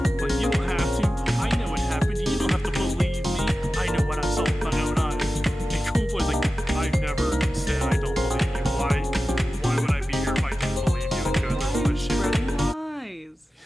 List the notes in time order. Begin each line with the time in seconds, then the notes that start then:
Already playing: C4 C#4 F4 A#4
0.05 A#4, kick, closed hi-hat, shaker
0.19 G#4, closed hi-hat, shaker
0.29 A#1 C4 C#4 F4 A#4, open hi-hat
0.43 C4 C#4 F4 G#4, closed hi-hat, shaker
0.54 C5, kick, clap, closed hi-hat, shaker
0.68 cross-stick, closed hi-hat, shaker
0.78 A#1 C4 C#4 F4 A#4, open hi-hat, low conga
0.93 closed hi-hat, shaker
1.03 C4 C#4 F4 G#4, kick, closed hi-hat, shaker
1.17 closed hi-hat, shaker
1.27 A#2, cross-stick, clap, open hi-hat, high conga
1.42 G#1, closed hi-hat, shaker
1.52 C4 C#4 F4 G#4, kick, clap, closed hi-hat, shaker
1.66 closed hi-hat, high conga, shaker
1.77 A#1, open hi-hat
1.91 closed hi-hat, shaker
2.01 G#4, kick, closed hi-hat, shaker
2.15 closed hi-hat, shaker
2.26 F1 G#3 C4 D#4 G4, open hi-hat
2.40 G#3 C4 D#4 G4, closed hi-hat, shaker
2.50 kick, clap, closed hi-hat, shaker
2.65 cross-stick, closed hi-hat, shaker
2.75 F1 G#3 C4 D#4 G4, clap, open hi-hat
2.89 closed hi-hat, shaker
3.00 C5, kick, closed hi-hat, shaker
3.14 closed hi-hat, shaker
3.24 F1 G#3 C4 D#4 F4, open hi-hat, high conga
3.38 F1 G#3 C4 D#4 A#4, closed hi-hat, shaker
3.49 A#4, kick, clap, closed hi-hat, shaker
3.63 closed hi-hat, high conga, low conga, shaker
3.74 G1 A4, open hi-hat
3.87 A#3 D4 F4 A#4, closed hi-hat, shaker
3.98 A4, kick, closed hi-hat, shaker
4.12 closed hi-hat, shaker
4.23 G1 A#3 D4 F4 A#4, open hi-hat
4.37 A#3 D4 F4 A4, closed hi-hat, shaker
4.47 kick, clap, closed hi-hat, shaker
4.61 cross-stick, closed hi-hat, shaker
4.72 G1 A#3 D4 F4 A#4, open hi-hat, low conga
4.86 closed hi-hat, shaker
4.96 A#3 D4 F4 A4, kick, closed hi-hat, shaker
5.11 closed hi-hat, shaker
5.21 G1, cross-stick, clap, open hi-hat, high conga
5.35 G1, closed hi-hat, shaker
5.45 A#3 D4 F4 A4, kick, clap, closed hi-hat, shaker
5.60 closed hi-hat, high conga, shaker
5.70 G1, open hi-hat
5.84 closed hi-hat, shaker
5.95 A#4, kick, closed hi-hat, shaker
6.09 closed hi-hat, shaker
6.19 C2 A#3 D4 D#4 G4, open hi-hat
6.33 A#3 D4 D#4 G4, closed hi-hat, shaker
6.44 kick, clap, closed hi-hat, shaker
6.58 cross-stick, closed hi-hat, shaker
6.68 C2 A#3 D4 D#4 G4, clap, open hi-hat
6.83 closed hi-hat, shaker
6.93 C5, kick, closed hi-hat, shaker
7.07 closed hi-hat, shaker
7.18 C2 A#3 D4 D#4 F4 A#4, open hi-hat, high conga
7.32 C2 A#3 D4 D#4 A#4, closed hi-hat, shaker
7.42 kick, clap, closed hi-hat, shaker
7.56 closed hi-hat, high conga, low conga, shaker
7.67 C2 A4, open hi-hat
7.81 C4 C#4 F4 A#4, closed hi-hat, shaker
7.92 G#4, kick, closed hi-hat, shaker
8.06 closed hi-hat, shaker
8.16 A#1 C4 C#4 F4 A#4 C5, open hi-hat
8.30 C4 C#4 F4 G#4, closed hi-hat, shaker
8.40 kick, clap, closed hi-hat, shaker
8.55 cross-stick, closed hi-hat, shaker
8.65 A#1 C4 C#4 F4 A#4, open hi-hat, low conga
8.79 closed hi-hat, high conga, shaker
8.90 C4 C#4 F4 G#4, kick, closed hi-hat, shaker
9.04 closed hi-hat, shaker
9.14 A#1, cross-stick, clap, open hi-hat, high conga
9.28 A#1 C4 C#4 F4 G4, closed hi-hat, shaker
9.39 kick, clap, closed hi-hat, shaker
9.53 closed hi-hat, high conga, shaker
9.64 A#2 C4 C#4 F4 G4, open hi-hat
9.78 cross-stick, closed hi-hat, shaker
9.88 kick, closed hi-hat, shaker
10.02 closed hi-hat, shaker
10.13 F1 G#3 C4 D#4 G4, open hi-hat
10.27 G#3 C4 D#4 G4, closed hi-hat, shaker
10.37 kick, clap, closed hi-hat, shaker
10.52 cross-stick, closed hi-hat, shaker
10.62 F1 G#3 C4 D#4 G4, clap, open hi-hat
10.76 C5, closed hi-hat, shaker
10.87 C5, kick, closed hi-hat, shaker
11.01 closed hi-hat, shaker
11.11 F1 G#3 C4 D#4 F4, open hi-hat, high conga
11.25 F1 G#3 C4 D#4 A#4 C5, closed hi-hat, shaker
11.35 kick, clap, closed hi-hat, shaker
11.49 closed hi-hat, high conga, low conga, shaker
11.60 G1, open hi-hat
11.74 A#3 D4 F4 A#4, closed hi-hat, shaker
11.85 kick, closed hi-hat, shaker
11.99 closed hi-hat, shaker
12.09 G1 A#3 D4 F4 A#4, open hi-hat
12.23 A#3 D4 F4 A4, closed hi-hat, shaker
12.34 kick, clap, closed hi-hat, shaker
12.48 cross-stick, closed hi-hat, shaker
12.58 G1 A#3 D4 F4 A#4, open hi-hat, low conga